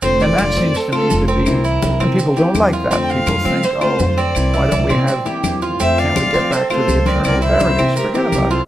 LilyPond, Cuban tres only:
\new Staff \with { instrumentName = "Cuban tres" } { \time 4/4 \key f \major \tempo 4 = 166 c'4 f'8 c'4 f'4 c'8~ | c'8 e'4 c'4 g'4 f'8 | c'4 f'8 c'4 f'4 c'8~ | c'8 e'4 c'4 g'4 f'8 |
c'4 f'8 c'4 f'4 c'8~ | c'8 e'4 c'4 g'4 f'8 | }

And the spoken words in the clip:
And that seems to me to be, and people don't like that. People think, oh, why don't we have can we get back to the eternal verities? Forget about it.